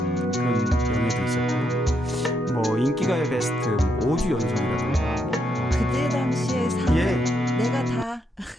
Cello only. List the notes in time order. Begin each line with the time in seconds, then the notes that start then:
Already playing: F#2
0.33 B2
0.71 B2
3.02 B2
3.40 B2
4.39 B2
4.94 D#3
5.33 B2
6.48 F#2
6.88 B2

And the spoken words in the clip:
그런 영예도 있었고요. 음. 뭐 인기가요 베스트 뭐 5주 연속이라던가. 뭐 어. 그때 당시에 상은 예. 내가 다